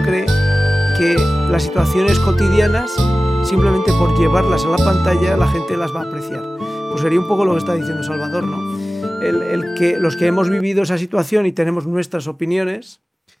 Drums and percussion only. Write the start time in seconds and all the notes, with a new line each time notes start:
0.28 tambourine
1.18 tambourine
2.08 tambourine
2.98 tambourine
3.88 tambourine
4.77 tambourine
4.93 tambourine
5.24 tambourine
5.54 tambourine